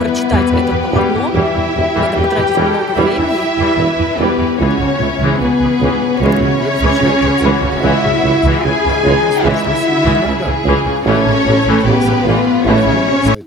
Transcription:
Already playing: cello section B3, french horn section B3, violin section E4 B4
0.32 double bass section E2, viola section E3 G3
0.51 tuba E1, double bass section E2, viola section E3, violin section G4
0.72 double bass section E2, viola section E3
0.91 tuba E1, double bass section E2, viola section E3 G3
1.14 double bass section E2, viola section E3
1.32 tuba E1, double bass section E2, trombone section E3 G3, viola section E3 G3, french horn section E4, cello section E4, violin section E5
1.55 double bass section E2, viola section E3
1.75 tuba E1, double bass section E2, viola section E3
1.95 double bass section E2, viola section E3 G3
2.14 tuba E1, double bass section E2, viola section E3, french horn section G4, cello section G4, violin section B4 G5
2.36 double bass section E2, viola section E3
2.55 tuba E1, double bass section E2, viola section E3 G3, violin section A4
2.96 tuba E1, double bass section E2, viola section E3 G3, trombone section E3 G3, cello section E4, french horn section E4, violin section G4 E5
3.17 double bass section E2, viola section E3
3.57 double bass section E2, viola section E3 G3
3.76 tuba E1, double bass section E2, viola section E3, violin section B4
3.98 double bass section E2, viola section E3
4.17 tuba E1, double bass section E2, viola section E3 G3, cello section B3, french horn section B3, violin section G4 B4
4.38 double bass section E2, viola section E3
4.57 double bass section C#2, tuba C#2, trombone section E3 G#3, viola section E3 G#3, cello section C#4, french horn section C#4, violin section F#4 C#5
4.79 double bass section C#2, viola section C#3
4.98 tuba C#2, double bass section C#2, viola section C#3 E3, violin section E4
5.19 double bass section C#2, viola section E3 G#3
5.37 tuba C#2, cello section B3, french horn section B3, violin section G#4 B4
5.41 double bass section C#2, viola section C#3
5.60 double bass section C#2
5.64 viola section C#3 E3
5.80 tuba C#2, double bass section C#2, viola section E3 G#3
6.17 double bass section C#2, tuba C#2, trombone section E3 G#3, cello section C#4, french horn section C#4, violin section F#4 C#5
6.23 viola section E3 G#3
6.40 double bass section C#2
6.44 viola section C#3
6.59 violin section E4
6.81 double bass section C#2, viola section E3 G#3
6.99 tuba C#2, double bass section C#2, violin section G#4
7.03 viola section C#3
7.22 double bass section C#2, viola section C#3 E3
7.39 tuba C#2, double bass section C#2, violin section F#4
7.44 viola section E3 G#3
7.62 double bass section C#2, viola section C#3
7.81 tuba C#2, double bass section C#2, trombone section E3 G#3, viola section E3 G#3, cello section E4, french horn section E4, violin section E5
8.03 double bass section C#2, viola section C#3
8.23 double bass section C#2, tuba C#2, viola section C#3 E3
8.43 double bass section C#2, viola section E3 G#3
8.62 tuba C#2, double bass section C#2, viola section C#3, violin section E4 G#5, cello section G#4, french horn section G#4
8.85 double bass section C#2, viola section C#3 E3
9.04 tuba C#2, double bass section C#2, viola section E3 G#3, violin section D#4
9.43 tuba C#2, double bass section C#2, trombone section E3 G#3, viola section E3 G#3, cello section E4, violin section E4 E5, french horn section E4
9.64 double bass section C#2, viola section C#3
9.84 violin section F#4
10.05 double bass section C#2, viola section E3 G#3
10.25 tuba C#2, double bass section C#2, viola section C#3, violin section G#4
10.46 double bass section C#2, viola section C#3 E3
10.64 tuba C#2, double bass section C#2, viola section E3 G#3
10.86 double bass section C#2, viola section C#3
11.04 tuba A1, double bass section A1, trombone section E3 A3, viola section E3 A3, cello section C#4, french horn section C#4, violin section A4 C#5
11.25 double bass section A1, viola section C#3
11.45 tuba A1, double bass section A1, viola section C#3 E3
11.65 double bass section A1, viola section E3 A3
11.84 double bass section A1, tuba A1, cello section B3, french horn section B3, violin section G4 B4
11.89 viola section C#3
12.05 double bass section A1, viola section C#3 E3
12.25 tuba A1, double bass section A1, viola section E3 A3, violin section F4
12.63 tuba A1, double bass section A1, trombone section E3 A3, viola section A3, cello section C#4, french horn section C#4, violin section E4 C#5
12.68 viola section E3
12.85 double bass section A1, viola section C#3
13.06 violin section C#4
13.25 double bass section A1, viola section E3 A3

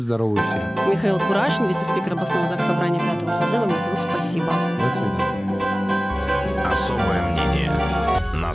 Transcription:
0.36 fingered electric bass A1, nylon-string guitar A2 G3 C4 E4, cavaquinho A4 C5 E5 G5
0.51 cavaquinho C5 E5 G5
0.76 nylon-string guitar G3 C4 E4, cavaquinho A4 C5 E5 G5
0.92 fingered electric bass E2, nylon-string guitar E3
1.06 cavaquinho C5 E5 G5
1.19 fingered electric bass E2, nylon-string guitar G3 C4 E4, cavaquinho A4 C5 E5 G5
1.32 cavaquinho C5 E5 G5
1.47 fingered electric bass E2, nylon-string guitar A2 G3 C4 E4, cavaquinho A4 C5 E5 G5
1.74 cavaquinho A4 C5 E5 G5
1.87 nylon-string guitar G3 C4 E4, cavaquinho A4 C5 E5 G5
2.02 fingered electric bass C2, nylon-string guitar E3
2.17 cavaquinho C5 E5 G5
2.29 nylon-string guitar G3 C4 E4, cavaquinho A4 C5 E5 G5
2.43 cavaquinho C5 E5 G5
2.57 fingered electric bass D2, nylon-string guitar D3 A3 C4 F4, cavaquinho D4 A4 C5 F5
2.73 cavaquinho A4 C5 F5
2.97 nylon-string guitar A3 C4 F4, cavaquinho D4 A4 C5 F5
3.12 fingered electric bass A1, nylon-string guitar A2
3.27 cavaquinho A4 C5 F5
3.39 fingered electric bass D2, nylon-string guitar A3 C4 F4, cavaquinho D4 A4 C5 F5
3.53 cavaquinho A4 C5 F5
3.67 fingered electric bass G1, nylon-string guitar G2 F3 B3 D4, cavaquinho F4 G4 B4 D5
3.95 cavaquinho F4 G4 B4 D5
4.08 nylon-string guitar F3 B3 D4, cavaquinho F4 G4 B4 D5
4.23 fingered electric bass B1, nylon-string guitar D3
4.39 cavaquinho G4 B4 D5
4.50 nylon-string guitar F3 B3 D4, cavaquinho F4 G4 B4 D5
4.63 cavaquinho G4 B4 D5
4.78 fingered electric bass C2, nylon-string guitar C3 G3 B3 E4, cavaquinho E4 B4 C5 G5
4.93 nylon-string guitar G3 B3 E4, cavaquinho B4 C5 G5
5.19 cavaquinho E4 B4 C5 G5
5.33 fingered electric bass G2, nylon-string guitar G2
5.48 nylon-string guitar G3 B3 E4, cavaquinho B4 C5 G5
5.59 fingered electric bass G2, cavaquinho E4 B4 C5 G5
5.73 cavaquinho B4 C5 G5
5.89 fingered electric bass G2, nylon-string guitar C3 G3 B3 E4, cavaquinho E4 B4 C5 G5
6.15 cavaquinho E4 B4 C5 G5
6.27 cavaquinho E4 B4 C5 G5
6.43 fingered electric bass G#1, nylon-string guitar G2 G3 B3 E4
6.58 cavaquinho B4 C5 G5
6.70 nylon-string guitar G3 B3 E4, cavaquinho E4 B4 C5 G5
6.82 cavaquinho B4 C5 G5
6.98 fingered electric bass G1, nylon-string guitar G2 F3 A#3 D4, cavaquinho G4 A#4 D5 F5
7.12 cavaquinho A#4 D5 F5
7.37 nylon-string guitar F3 A#3 D4, cavaquinho G4 A#4 D5 F5
7.53 fingered electric bass D2, nylon-string guitar D3
7.67 cavaquinho A#4 D5 F5
7.79 fingered electric bass G1, nylon-string guitar F3 A#3 D4, cavaquinho G4 A#4 D5 F5
7.92 cavaquinho A#4 D5 F5
8.07 nylon-string guitar F#3 A#3 E4 G#4, cavaquinho F#4 A#4 C#5 E5

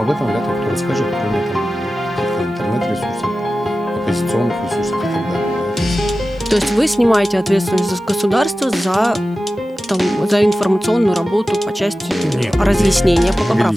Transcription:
Already playing: analog synth pad C3 F3 C4 F4, nylon-string guitar G#3 G#4, grand piano F4 C5 F5 G#5 C6
0.07 grand piano G#5
0.28 nylon-string guitar G#3 G#4, grand piano F5
0.49 grand piano C5
0.70 nylon-string guitar F3 F4, grand piano F4
0.91 nylon-string guitar G#3 G#4, grand piano C5
1.12 nylon-string guitar A#3 A#4, grand piano F5
1.33 nylon-string guitar G#3 G#4
1.54 nylon-string guitar G3 G4, grand piano C6
1.97 grand piano F5
2.18 nylon-string guitar G#3 G#4, grand piano C5
2.39 nylon-string guitar F3 F4, analog synth pad G#3, grand piano F4
2.60 nylon-string guitar G#3 G#4, grand piano C5
2.81 nylon-string guitar C4 C5, grand piano F5
3.02 nylon-string guitar A#3 A#4, grand piano G#5
3.23 nylon-string guitar G#3 G#4, grand piano C6
3.45 grand piano G#5
3.66 nylon-string guitar G#3 G#4, grand piano F5
3.87 grand piano C5
4.08 nylon-string guitar F3 F4, grand piano F4, swell
4.29 nylon-string guitar G#3 G#4, grand piano C5
4.50 nylon-string guitar A#3 A#4, grand piano F5
4.71 nylon-string guitar G#3 G#4, grand piano G#5
4.93 grand piano C6
5.03 nylon-string guitar E3 E4
5.14 grand piano G#5
5.24 nylon-string guitar F3 F4
5.34 nylon-string guitar G#3 G#4, grand piano F5
5.56 grand piano C5
5.77 nylon-string guitar F3 F4, closed hi-hat, crash, impact
5.98 nylon-string guitar G#3 G#4
6.09 closed hi-hat
6.19 nylon-string guitar C4 C5
6.40 nylon-string guitar A#3 A#4, closed hi-hat
6.46 closed hi-hat
6.51 closed hi-hat
6.56 closed hi-hat
6.62 nylon-string guitar G#3 G#4, snare
6.93 closed hi-hat
7.04 nylon-string guitar G#3 G#4
7.14 closed hi-hat
7.25 closed hi-hat
7.46 nylon-string guitar F3 F4, closed hi-hat
7.67 nylon-string guitar G#3 G#4
7.78 closed hi-hat
7.88 nylon-string guitar A#3 A#4
8.09 nylon-string guitar G#3 G#4, closed hi-hat
8.20 closed hi-hat
8.31 nylon-string guitar G3 G4
8.62 closed hi-hat
8.73 snare
8.83 closed hi-hat
8.94 nylon-string guitar G#3 G#4, closed hi-hat
9.05 closed hi-hat
9.15 nylon-string guitar F3 F4, closed hi-hat
9.36 nylon-string guitar G#3 G#4
9.47 closed hi-hat
9.57 nylon-string guitar C4 C5
9.78 nylon-string guitar A#3 A#4, closed hi-hat
9.84 closed hi-hat
9.89 closed hi-hat
9.94 closed hi-hat
9.99 nylon-string guitar G#3 G#4, snare
10.31 closed hi-hat
10.42 nylon-string guitar G#3 G#4
10.52 closed hi-hat
10.63 closed hi-hat
10.84 nylon-string guitar F3 F4, closed hi-hat
11.05 nylon-string guitar G#3 G#4
11.16 closed hi-hat
11.26 nylon-string guitar A#3 A#4
11.47 nylon-string guitar G#3 G#4, closed hi-hat
11.55 closed hi-hat
11.62 closed hi-hat
11.79 nylon-string guitar E3 E4
12.00 nylon-string guitar F3 F4, closed hi-hat
12.11 nylon-string guitar G#3 G#4, snare
12.21 closed hi-hat
12.32 closed hi-hat
12.43 closed hi-hat
12.53 808-style bass F1, nylon-string guitar F3 F4, grand piano F4, kick, closed hi-hat
12.74 nylon-string guitar G#3 G#4, grand piano C5
12.85 closed hi-hat
12.95 nylon-string guitar C4 C5, grand piano F5
13.16 808-style bass F1, nylon-string guitar A#3 A#4, grand piano G#5, closed hi-hat
13.22 closed hi-hat
13.27 closed hi-hat
13.32 closed hi-hat
13.37 808-style bass C3, nylon-string guitar G#3 G#4, grand piano C6, snare
13.59 grand piano G#5

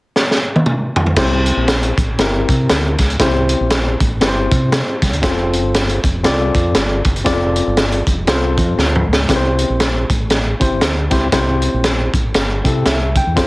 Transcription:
0.16 snare
0.31 snare
0.56 high tom
0.66 mid tom
0.96 floor tom
1.06 floor tom
1.16 fingered electric bass C2, tine electric piano C4 E4 G4 C5, kick, snare, crash
1.46 closed hi-hat
1.57 fingered electric bass A#1
1.68 snare, closed hi-hat
1.83 closed hi-hat
1.97 fingered electric bass A1, kick, closed hi-hat
2.18 fingered electric bass G1, tine electric piano C4 E4 G4 A#4, snare, closed hi-hat
2.49 fingered electric bass C3, kick, closed hi-hat
2.70 fingered electric bass D2, snare, closed hi-hat
2.98 fingered electric bass C#2, kick, snare, closed hi-hat
3.10 closed hi-hat
3.19 fingered electric bass C2, tine electric piano C4 E4 G4 C5, kick, snare, closed hi-hat
3.49 closed hi-hat
3.60 fingered electric bass A#1
3.70 snare, closed hi-hat
4.00 fingered electric bass A1, kick, closed hi-hat
4.21 fingered electric bass G1, tine electric piano C4 E4 G4 B4, snare, closed hi-hat
4.28 tine electric piano C5
4.51 fingered electric bass C3, kick, closed hi-hat
4.72 snare, closed hi-hat
5.02 fingered electric bass C2, kick, snare, closed hi-hat
5.13 fingered electric bass D2, closed hi-hat
5.22 fingered electric bass F1, tine electric piano C4 F4 A4 C5, kick, snare, closed hi-hat
5.53 closed hi-hat
5.64 fingered electric bass G1
5.74 snare, closed hi-hat
5.89 closed hi-hat
6.04 fingered electric bass F1, kick, closed hi-hat
6.24 fingered electric bass C2, tine electric piano C4 F4 A4 D5, snare, closed hi-hat
6.55 fingered electric bass F2, kick, closed hi-hat
6.75 fingered electric bass G1, snare, closed hi-hat
7.04 fingered electric bass F#1, kick, closed hi-hat
7.16 closed hi-hat
7.24 fingered electric bass F1, tine electric piano C4 F4 A4 D5, kick, snare, closed hi-hat
7.56 closed hi-hat
7.67 fingered electric bass G1
7.77 snare, closed hi-hat
7.92 closed hi-hat
8.07 fingered electric bass F1, kick, closed hi-hat
8.27 fingered electric bass C2, tine electric piano C4 F4 G#4 C5, snare, closed hi-hat
8.34 tine electric piano A4
8.58 fingered electric bass F2, kick, closed hi-hat
8.78 fingered electric bass D2, snare
8.95 mid tom
9.08 fingered electric bass C#2
9.13 snare
9.28 fingered electric bass C2, tine electric piano C4 E4 G4 B4, kick, snare, closed hi-hat
9.36 tine electric piano C5
9.58 closed hi-hat
9.70 fingered electric bass A#1
9.80 snare, closed hi-hat
10.10 fingered electric bass A1, kick, closed hi-hat
10.30 snare, closed hi-hat
10.60 fingered electric bass G1, tine electric piano C4 E4 G4 C5, kick, closed hi-hat
10.81 fingered electric bass D2, snare, closed hi-hat
11.11 fingered electric bass C#2, tine electric piano C4 E4 G4 C5, kick, snare, closed hi-hat
11.32 fingered electric bass C2, tine electric piano C4 E4 G4 C5, kick, snare, closed hi-hat
11.62 closed hi-hat
11.74 fingered electric bass A#1
11.84 snare, closed hi-hat
12.13 fingered electric bass A1, kick, closed hi-hat
12.34 fingered electric bass G1, snare, closed hi-hat
12.64 fingered electric bass C3, tine electric piano C4 E4 G4 A4, kick, closed hi-hat
12.86 fingered electric bass C2, tine electric piano E5, snare, closed hi-hat
13.15 tine electric piano G5, kick, closed hi-hat
13.27 fingered electric bass E2
13.36 fingered electric bass F1, tine electric piano C4 F4 A4 C5, kick, snare, closed hi-hat

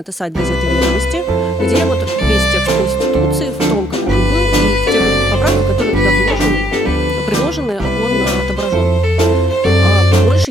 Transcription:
0.35 upright bass C2, hollow-body jazz guitar C3 G3 B3 E4 G4, fiddle B4, brush sweep
0.66 upright piano C4 E4 G4 B4
0.81 hollow-body jazz guitar C3 G3 B3 E4 G4, snare, hi-hat pedal
1.13 fiddle C5
1.27 upright bass F2, hollow-body jazz guitar F3 C4 E4 A4, brush sweep
1.59 upright piano C4 E4 F4 B4, fiddle A4
1.73 hollow-body jazz guitar F3 C4 E4 A4, fiddle C5, snare, hi-hat pedal
2.05 fiddle C5, snare
2.19 upright bass C2, hollow-body jazz guitar C3 E3 G3 C4 E4 A4, fiddle D5, brush sweep
2.66 hollow-body jazz guitar C3 E3 G3 C4 E4 A4, fiddle C5, snare, hi-hat pedal
2.99 upright piano C4 D4 F4 A4, snare
3.14 upright bass D2, hollow-body jazz guitar D3 F3 C4 D4 A4, brush sweep
3.60 hollow-body jazz guitar D3 F3 C4 D4 A4, snare, hi-hat pedal
3.92 upright piano B3 E4 F4 G4, snare
4.06 upright bass G1, hollow-body jazz guitar D3 F3 B3 D4 G4, fiddle B4, brush sweep
4.52 hollow-body jazz guitar D3 F3 B3 D4 G4, snare, hi-hat pedal
4.86 upright piano C4 D4 F#4 A4, fiddle D5
4.99 upright bass F#1, hollow-body jazz guitar C3 F#3 A3 D4 F#4, brush sweep
5.34 fiddle C5
5.46 hollow-body jazz guitar C3 F#3 A3 D4 F#4, snare, hi-hat pedal
5.78 upright piano B3 D4 F4 G4, fiddle A4, snare
5.93 upright bass G1, hollow-body jazz guitar D3 F3 B3 D4 G4, fiddle B4, brush sweep
6.27 fiddle G4
6.39 hollow-body jazz guitar D3 F3 B3 D4 G4, fiddle G4, snare, hi-hat pedal
6.71 upright piano B3 D4 F4 G4, fiddle A4, snare
6.85 upright bass D2, hollow-body jazz guitar D3 F3 B3 D4 G4, fiddle B4, brush sweep
7.33 hollow-body jazz guitar D3 F3 B3 D4 G4, snare, hi-hat pedal
7.79 upright bass C2, hollow-body jazz guitar C3 G3 B3 E4 G4, fiddle B4, brush sweep
8.11 upright piano B3 C4 E4 G4
8.24 hollow-body jazz guitar C3 G3 B3 E4 G4, snare, hi-hat pedal
8.56 fiddle C5, snare
8.72 upright bass F2, hollow-body jazz guitar F3 C4 E4 A4, brush sweep
9.03 fiddle A4
9.18 hollow-body jazz guitar F3 C4 E4 A4, upright piano C4 E4 F4 A4, fiddle C5, snare, hi-hat pedal
9.49 fiddle C5
9.64 upright bass F#2, hollow-body jazz guitar C3 F#3 A3 D4 F#4, upright piano C4 D4 F#4 A4, fiddle D5, brush sweep
10.11 hollow-body jazz guitar C3 F#3 A3 D4 F#4, fiddle C5, snare, hi-hat pedal

